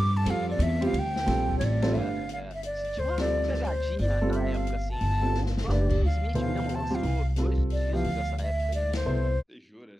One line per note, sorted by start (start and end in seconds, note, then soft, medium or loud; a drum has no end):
0.00 0.25 G2 medium
0.00 0.18 D6 loud
0.17 0.32 A5 loud
0.26 0.58 F2 medium
0.26 0.78 G3 medium
0.26 0.78 C4 medium
0.26 0.78 F4 medium
0.26 0.78 A4 medium
0.26 hi-hat pedal medium
0.26 ride medium
0.30 0.50 F5 medium
0.50 0.64 D5 medium
0.59 0.92 E2 loud
0.59 0.83 E5 medium
0.59 hi-hat pedal medium
0.59 ride medium
0.81 0.93 G3 medium
0.81 0.93 C4 medium
0.81 0.93 F4 medium
0.81 0.93 G4 medium
0.81 ride medium
0.85 1.01 F5 loud
0.93 1.26 D2 loud
0.93 ride medium
0.99 1.58 G5 loud
1.16 snare medium
1.26 1.60 A#1 loud
1.26 1.78 G3 medium
1.26 1.78 C4 medium
1.26 1.78 F4 medium
1.26 1.78 A4 medium
1.26 snare soft
1.26 ride medium
1.49 kick medium
1.59 1.94 A1 loud
1.59 1.66 C#5 medium
1.59 hi-hat pedal medium
1.59 ride medium
1.64 1.96 D5 medium
1.82 1.94 G3 medium
1.82 1.94 C4 medium
1.82 1.94 F4 medium
1.82 1.94 A4 medium
1.82 snare medium
1.82 ride medium
1.94 2.93 G1 medium
1.94 2.14 A3 medium
1.94 2.14 D4 medium
1.94 2.14 G4 medium
1.94 2.15 B4 medium
1.94 1.99 E5 medium
1.94 2.31 F5 medium
1.94 open hi-hat soft
2.29 2.39 F5 medium
2.29 closed hi-hat medium
2.51 2.64 E5 medium
2.51 open hi-hat soft
2.63 3.01 D5 medium
2.63 closed hi-hat medium
2.84 open hi-hat soft
2.97 3.95 D2 medium
2.97 3.20 C5 medium
2.97 open hi-hat soft
3.18 3.62 G3 medium
3.18 3.62 C4 medium
3.18 3.63 F4 medium
3.18 3.62 A4 medium
3.18 3.69 D5 medium
3.18 snare medium
3.18 ride medium
3.42 snare soft
3.54 snare soft
3.65 4.00 C5 medium
3.65 open hi-hat soft
3.98 4.97 G1 medium
3.98 4.31 D5 medium
3.98 open hi-hat soft
4.21 4.64 G3 medium
4.21 4.65 C4 medium
4.21 4.65 F4 medium
4.21 4.64 A4 medium
4.32 4.57 E5 medium
4.32 closed hi-hat soft
4.54 4.89 F5 medium
4.54 open hi-hat soft
4.67 closed hi-hat soft
4.91 5.41 A5 loud
5.01 5.64 G1 medium
5.01 open hi-hat soft
5.22 5.33 G3 medium
5.22 5.33 C4 medium
5.22 5.33 F4 medium
5.22 5.33 A4 medium
5.34 snare soft
5.46 snare medium
5.57 snare medium
5.68 5.99 F#1 medium
5.68 5.87 A3 medium
5.68 5.87 D4 medium
5.68 5.87 G4 medium
5.68 5.87 B4 medium
5.68 snare medium
5.72 6.04 D5 medium
5.90 kick medium
5.90 crash medium
6.01 6.99 D2 medium
6.05 6.35 F5 medium
6.34 6.86 B2 medium
6.34 6.86 E3 medium
6.34 6.86 A4 medium
6.34 6.86 C5 medium
6.34 closed hi-hat soft
6.41 6.76 F5 medium
6.57 open hi-hat soft
6.69 closed hi-hat soft
6.75 6.96 A5 medium
6.90 7.02 G3 medium
6.90 7.02 C4 medium
6.90 7.02 F4 medium
6.90 7.02 G4 medium
6.95 7.27 F5 medium
7.03 8.01 C2 medium
7.03 open hi-hat soft
7.36 7.88 G3 medium
7.36 7.89 C4 medium
7.36 7.88 F4 medium
7.36 7.89 A4 medium
7.36 snare soft
7.36 closed hi-hat medium
7.58 kick soft
7.70 7.92 D5 medium
7.70 open hi-hat soft
7.93 8.04 F3 medium
7.93 8.04 B3 medium
7.93 8.04 E4 medium
7.93 8.04 G4 medium
7.93 8.37 F5 loud
8.04 9.02 D2 medium
8.04 open hi-hat soft
8.38 closed hi-hat medium
8.43 8.72 E5 medium
8.59 open hi-hat soft
8.72 8.94 D5 medium
8.72 closed hi-hat soft
8.93 9.43 C5 medium
8.93 snare medium
8.93 ride medium
9.05 9.43 C2 medium
9.05 9.25 B3 medium
9.05 9.25 E4 medium
9.05 9.25 A4 medium
9.05 9.26 C5 medium